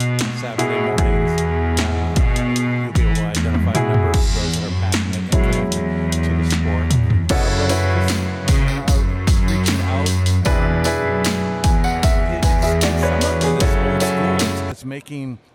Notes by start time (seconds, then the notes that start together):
Already playing: B2
0.00 closed hi-hat
0.19 snare, closed hi-hat
0.58 B2 E4 F#4 G#4, closed hi-hat
0.97 E2 E4 F#4 G#4, kick, closed hi-hat
1.38 closed hi-hat
1.77 snare, closed hi-hat
2.16 B2, kick, closed hi-hat
2.36 closed hi-hat
2.56 closed hi-hat
2.95 E3, kick, closed hi-hat
3.15 closed hi-hat
3.35 E2, snare, closed hi-hat
3.55 high tom
3.74 B2 E4 F#4 G#4, closed hi-hat, mid tom
3.94 floor tom
4.14 E2, kick, closed hi-hat, crash
4.54 closed hi-hat
4.73 F#2
4.92 snare, closed hi-hat
5.13 closed hi-hat
5.32 B2 F#3 G#3 E4, kick, closed hi-hat
5.53 closed hi-hat
5.71 E2, closed hi-hat
6.12 closed hi-hat
6.51 snare, closed hi-hat
6.90 closed hi-hat, mid tom
7.10 floor tom
7.29 F#2 C#3 C#4 E4 F#4 A4, kick, open hi-hat, crash, tambourine
7.69 C#4 E4 F#4 B4, open hi-hat, tambourine
8.08 snare, open hi-hat, tambourine
8.48 C#3, kick, open hi-hat, tambourine
8.68 tambourine
8.87 F#2, kick, open hi-hat, tambourine
9.27 kick, open hi-hat, tambourine
9.48 tambourine
9.66 snare, open hi-hat, tambourine
10.06 open hi-hat, tambourine
10.26 open hi-hat, tambourine
10.45 E2 B2 D4 E4 G#4 B4, kick, open hi-hat, tambourine
10.84 D4 E4 G#4 B4, open hi-hat, tambourine
11.04 F#2
11.24 snare, open hi-hat, tambourine
11.64 E2 G#5, kick, open hi-hat, tambourine
11.84 F#5, tambourine
12.03 E5, kick, open hi-hat, tambourine
12.43 E2 B4 G#5, kick, open hi-hat, tambourine
12.62 G#4 E5, tambourine
12.81 F#4 D5, snare, open hi-hat, tambourine
13.03 D4 B4 C#5
13.21 B4, open hi-hat, tambourine
13.41 B3 G#4, open hi-hat, tambourine
13.60 F#2 C#3 C#4 E4 F#4 A4, kick, open hi-hat, tambourine
14.00 C#4 E4 F#4 A4, open hi-hat, tambourine
14.39 snare, open hi-hat, tambourine